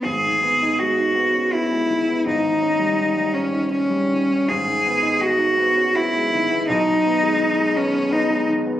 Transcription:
<<
  \new Staff \with { instrumentName = "Cello" } { \time 3/4 \key gis \minor \tempo 4 = 82 gis'4 fis'4 e'4 | dis'4. cis'8 cis'4 | gis'4 fis'4 e'4 | dis'4. cis'8 dis'8 r8 | }
  \new Staff \with { instrumentName = "Grand piano" } { \time 3/4 \key gis \minor gis,,16 dis16 b16 dis'16 gis16 dis'16 b16 cis'16 b16 gis16 dis16 b16 | gis,,16 dis16 cis'16 g16 dis16 g16 cis'16 dis'16 cis'16 g16 dis16 cis'16 | gis,,16 dis16 b16 dis'16 gis16 dis'16 b16 cis'16 b16 gis16 dis16 b16 | b,,16 dis16 b16 gis16 dis16 gis16 b16 cis'16 b16 gis16 dis16 b16 | }
>>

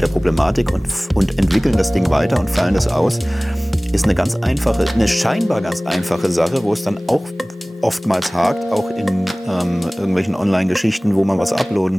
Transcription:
<<
  \new Staff \with { instrumentName = "Tine electric piano" } { \time 4/4 \key bes \dorian \tempo 4 = 143 <f f' aes' c''>1 | <bes bes' des'' f''>1~ | <bes bes' des'' f''>2. <bes bes' des'' f''>4 | <f f' aes' c''>1~ |
<f f' aes' c''>1 | <bes bes' des'' f''>1~ | <bes bes' des'' f''>2. <bes bes' des'' f''>4 | }
  \new Staff \with { instrumentName = "808-style bass" } { \clef bass \time 4/4 \key bes \dorian aes,,8. f,,8. f,,8 r8 f,,8. f,,8 aes,,16 | bes,,8 bes,16 bes,8. bes,,8 bes,16 bes,,16 bes,4 des,8~ | des,8. bes,,8. f,8 bes,8 bes,,8. c,8. | r1 |
r1 | r1 | r1 | }
  \new DrumStaff \with { instrumentName = "Drums" } \drummode { \time 4/4 hh8. <hh bd>16 r8 <hh bd ss>8 hh8 bd16 hh16 hh16 <hh bd>16 <hc hh>8 | <hh bd>8. <hh bd>16 r8 <hh bd ss>8 <hc hh>8 bd16 hh16 r16 hh16 hh8 | hh8. <hh bd>32 hh32 hh32 hh16. <hh bd ss>8 hh8 bd16 hh16 \tuplet 3/2 { hh16 hh16 hh16 <hc hh ss>16 r16 r16 } | hh8. hh16 r8 <hh ss>8 <hc hh>8. hh16 r16 hh16 hh8 |
hh8. hh16 r8 <hh ss>8 hh8. hh16 hh16 hh16 <hc hh>8 | hh8. hh16 r8 <hh ss>8 <hc hh>8. hh16 r16 hh16 hh8 | r4 r8 ss8 r4 r8 <hc ss>8 | }
>>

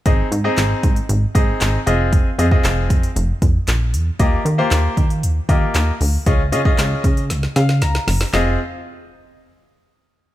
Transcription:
<<
  \new Staff \with { instrumentName = "Grand piano" } { \time 4/4 \key f \minor \tempo 4 = 116 <c' ees' aes' ees''>8 r16 <c' ees' aes' ees''>4 r8. <c' ees' aes' ees''>8. r16 <c' f' aes' ees''>8~ | <c' f' aes' ees''>16 r16 <c' f' aes' ees''>16 <c' f' aes' ees''>4 r2 r16 | <bes f' g' ees''>8 r16 <bes f' g' c''>4 r8. <bes f' g' ees''>8. r8. | <des' f' aes' ees''>16 r16 <des' f' aes' ees''>16 <des' f' aes' ees''>4 r8. f''8 bes''4 |
<c' f' aes' ees''>8 r2. r8 | }
  \new Staff \with { instrumentName = "Analog synth bass" } { \clef bass \time 4/4 \key f \minor aes,,8 aes,8 aes,,8 aes,8 aes,,8 aes,8 aes,,8 f,,8~ | f,,8 f,8 f,,8 f,8 f,,8 f,8 bes,,8 e,8 | ees,8 ees8 ees,8 ees8 ees,8 ees8 ees,8 d,8 | des,8 des8 des,8 des8 des,8 des8 des,8 ges,,8 |
f,,8 r2. r8 | }
  \new DrumStaff \with { instrumentName = "Drums" } \drummode { \time 4/4 <hh bd>8 hh8 <hc hh sn>8 <hh bd>16 hh16 hh8 <hh bd>8 <hc hh sn>8 hh8 | <hh bd>8 hh16 bd16 <hc hh sn>8 <hh bd>16 hh16 hh8 <hh bd>8 <hc hh sn>8 hh8 | <hh bd>8 hh8 <hc hh sn>8 <hh bd>16 hh16 hh8 <hh bd>8 <hc hh sn>8 hho8 | <hh bd>8 hh16 bd16 <hc hh sn>8 <hh bd>16 hh16 <hh sn>16 sn16 <hh sn>16 sn16 <hh sn>16 sn16 <hho sn>16 sn16 |
<hc sn>4 r4 r4 r4 | }
>>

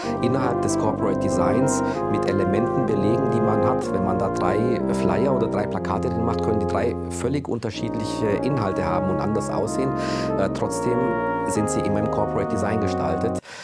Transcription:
<<
  \new Staff \with { instrumentName = "Trumpet" } { \time 6/8 \key f \minor \tempo 4. = 63 c''4. c''4. | c''4. c''4. | des''8. c''8. bes'4. | aes'2~ aes'8 r8 |
\key bes \minor ees'4 des'2 | f'4 a'8 bes'4. | aes'4 ges'2 | }
  \new Staff \with { instrumentName = "Cornet" } { \time 6/8 \key f \minor g'4. e'8 g'8 bes'8 | aes'8 f'8 g'8 aes'4. | f'4. e'4 r8 | aes'2~ aes'16 r8. |
\key bes \minor des''2. | ees''4. des''4. | ees''2. | }
  \new Staff \with { instrumentName = "French horn" } { \time 6/8 \key f \minor e'4. e'4. | f'4. f'4. | f'4. e'4. | f'2~ f'8 r8 |
\key bes \minor des'2. | a4. bes4. | bes2 c'4 | }
  \new Staff \with { instrumentName = "Trombone" } { \time 6/8 \key f \minor bes16 c'16 des'16 f'16 e'16 des'16 c'4. | f'4. c4 c'8 | bes4 aes8 g4 g8 | f4. r4. |
\key bes \minor ees'2.~ | ees'4. des'8 f'8 des'8 | c'4. bes8 des'8 ees'8 | }
  \new Staff \with { instrumentName = "Tuba" } { \clef bass \time 6/8 \key f \minor g,,2. | aes,,2. | bes,,4. c,4. | f,2~ f,8 r8 |
\key bes \minor bes,,4. des,4. | c,4. bes,,4. | ees,4. ges,4. | }
>>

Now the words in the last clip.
innerhalb des Corporate Designs mit Elementen belegen, die man hat. Wenn man da drei Flyer oder drei Plakate drin macht, können die drei völlig unterschiedliche Inhalte haben und anders aussehen. Äh, trotzdem sind sie immer im Corporate Design gestaltet.